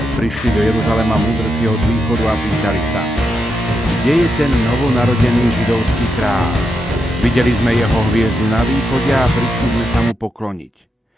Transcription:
Already playing: distorted electric guitar C#3 G#3 C#4
0.13 fingered electric bass D2, kick
0.45 fingered electric bass D#2, distorted electric guitar D#3 A#3 D#4, kick, floor tom
0.78 fingered electric bass D#2, floor tom
1.12 fingered electric bass D#2, snare, floor tom
1.66 mid tom
1.82 fingered electric bass D#2, kick, floor tom, mid tom
2.13 fingered electric bass D#2, distorted electric guitar A#3 D#4, floor tom
2.17 distorted electric guitar D#3
2.48 fingered electric bass C#2, distorted electric guitar D#3 A#3 D#4, snare, mid tom
2.68 floor tom
2.83 fingered electric bass C#2
3.16 fingered electric bass A#1, distorted electric guitar A#2 F3 A#3, kick, floor tom, crash
3.50 fingered electric bass A#1, distorted electric guitar A#2 F3 A#3
3.69 floor tom, mid tom
3.85 fingered electric bass A#1, distorted electric guitar A#2 F3 A#3, kick, snare
4.17 fingered electric bass A#1, distorted electric guitar A#2 F3 A#3, floor tom
4.52 fingered electric bass A#1, distorted electric guitar A#2 F3 A#3, kick
4.69 floor tom
4.85 fingered electric bass A#1, distorted electric guitar A#2 F3 A#3, mid tom
5.03 mid tom
5.19 fingered electric bass A#1, distorted electric guitar A#2 F3 A#3, kick, snare, mid tom
5.36 floor tom
5.53 fingered electric bass F2, distorted electric guitar A#2 F3 A#3
5.88 fingered electric bass F1, distorted electric guitar F2 C3 F3, kick, floor tom
6.19 fingered electric bass F1, distorted electric guitar F2 C3 F3
6.38 floor tom, mid tom
6.55 fingered electric bass F1, distorted electric guitar F2 C3 F3, kick
6.87 fingered electric bass F1, distorted electric guitar F2, floor tom
6.91 distorted electric guitar C3 F3
7.22 fingered electric bass D#2, distorted electric guitar F2 C3 F3, kick
7.39 floor tom
7.56 fingered electric bass F1, distorted electric guitar F2 C3 F3
7.73 mid tom
7.90 fingered electric bass D#2, distorted electric guitar F2 C3 F3, kick, snare, mid tom
8.07 floor tom
8.23 distorted electric guitar F2 C3 F3
8.58 fingered electric bass A#1, distorted electric guitar A#2 F3 A#3, kick, floor tom
8.91 fingered electric bass A#1, distorted electric guitar A#2 F3 A#3
9.09 floor tom, mid tom
9.26 fingered electric bass A#1, distorted electric guitar A#2 F3 A#3, kick, snare
9.58 fingered electric bass A#1, distorted electric guitar A#2 F3 A#3, floor tom
9.94 fingered electric bass A#1, distorted electric guitar A#2 F3 A#3, kick

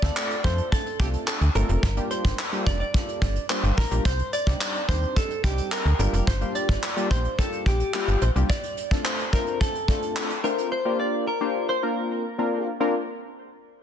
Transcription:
Already playing: clean electric guitar D5
0.02 fm bass D2, synth keys A3 C4 D4 F4 A4, kick, closed hi-hat
0.17 clap, closed hi-hat
0.31 closed hi-hat
0.44 fm bass F2, synth keys A3 C4 D4 F4 A4, clean electric guitar C5, kick, closed hi-hat
0.58 closed hi-hat
0.72 clean electric guitar A4, kick, closed hi-hat
0.86 closed hi-hat
0.99 fm bass C2, synth keys A3 C4 D4 F4 A4, clean electric guitar G4, kick, closed hi-hat
1.14 closed hi-hat
1.28 clean electric guitar A4, clap, closed hi-hat
1.41 fm bass D2, closed hi-hat
1.55 fm bass G1, synth keys A3 C4 D4 F4 A4, clean electric guitar A#4, closed hi-hat
1.69 fm bass F1, closed hi-hat
1.83 fm bass G1, kick, closed hi-hat
1.97 synth keys G3 A#3 D4 F4 G4, closed hi-hat
2.11 clean electric guitar C5, closed hi-hat
2.25 fm bass G1, kick, closed hi-hat
2.39 clap, closed hi-hat
2.52 synth keys G3 A#3 D4 F4 G4, closed hi-hat
2.66 fm bass F1, clean electric guitar D5, kick, closed hi-hat
2.80 clean electric guitar D5, closed hi-hat
2.94 synth keys G3 A#3 D4 F4 A4, kick, closed hi-hat
3.08 closed hi-hat
3.22 fm bass G1, kick, closed hi-hat
3.36 closed hi-hat
3.49 synth keys G3 A#3 D4 F4 G4, clean electric guitar C5, clap, closed hi-hat
3.63 fm bass G1, closed hi-hat
3.77 fm bass A1, clean electric guitar A#4, kick, open hi-hat
3.91 fm bass A#1, synth keys G3 A#3 D4 F4 G4, closed hi-hat
4.05 fm bass C2, clean electric guitar C5, kick, closed hi-hat, tambourine
4.19 closed hi-hat
4.33 clean electric guitar D5, closed hi-hat, tambourine
4.47 fm bass C2, synth keys G3 C4 D4 D#4 G4, kick, closed hi-hat
4.61 clap, closed hi-hat, tambourine
4.75 closed hi-hat
4.88 fm bass D#2, synth keys G3 C4 D4 D#4 G4, clean electric guitar C5, kick, closed hi-hat, tambourine
5.02 closed hi-hat
5.16 clean electric guitar A4, kick, closed hi-hat, tambourine
5.31 closed hi-hat
5.44 fm bass C2, synth keys G3 C4 D4 D#4 G4, clean electric guitar G4, kick, closed hi-hat, tambourine
5.58 closed hi-hat, tambourine
5.72 clean electric guitar A#4, clap, closed hi-hat, tambourine
5.85 fm bass D2, closed hi-hat
5.99 fm bass G1, synth keys G3 A#3 D4 F4 G4, clean electric guitar A#4, closed hi-hat, tambourine
6.13 fm bass F1, closed hi-hat, tambourine
6.27 fm bass G1, clean electric guitar C5, kick, closed hi-hat
6.41 synth keys G3 A#3 D4 F4 G4, closed hi-hat
6.55 clean electric guitar D5, closed hi-hat
6.69 fm bass G1, kick, closed hi-hat
6.83 clap, closed hi-hat
6.97 synth keys G3 A#3 D4 F4 G4, closed hi-hat
7.11 fm bass A#1, clean electric guitar C5, kick, closed hi-hat
7.25 closed hi-hat
7.38 synth keys G3 A#3 D4 F4 G4, clean electric guitar A4, kick, closed hi-hat
7.53 closed hi-hat
7.66 fm bass A#1, clean electric guitar G4, kick, closed hi-hat
7.80 closed hi-hat
7.94 synth keys G3 A#3 D4 F4 G4, clean electric guitar G4, clap, closed hi-hat
8.08 fm bass G1, closed hi-hat
8.22 fm bass A#1, clean electric guitar C5, closed hi-hat
8.36 fm bass C2, synth keys G3 A#3 D4 F4 G4, closed hi-hat
8.49 clean electric guitar D5, kick, closed hi-hat
8.63 closed hi-hat
8.77 closed hi-hat
8.91 synth keys A3 C4 D4 F4 A4, kick, closed hi-hat
9.05 clean electric guitar C5, clap, closed hi-hat
9.19 closed hi-hat
9.33 synth keys A3 C4 D4 F4 C5, clean electric guitar A#4, kick, closed hi-hat
9.47 closed hi-hat
9.61 clean electric guitar A4, kick, closed hi-hat
9.75 closed hi-hat
9.88 synth keys A3 C4 D4 F4 A4, kick, closed hi-hat
10.02 closed hi-hat
10.16 clap, closed hi-hat
10.30 closed hi-hat
10.44 synth keys A3 C4 D4 F4 C5, clean electric guitar A#4, closed hi-hat
10.58 closed hi-hat
10.72 clean electric guitar C5
10.85 synth keys A#3 D4 F4 G4 A#4
11.00 clean electric guitar D5
11.27 clean electric guitar A#4
11.41 synth keys A#3 D4 F4 G4 C5
11.69 clean electric guitar C5
11.83 synth keys A#3 C4 D4 F4 A#4, clean electric guitar A#4
12.38 synth keys A#3 C4 D4 F4 A#4
12.80 synth keys A#3 C4 D4 F4 A#4

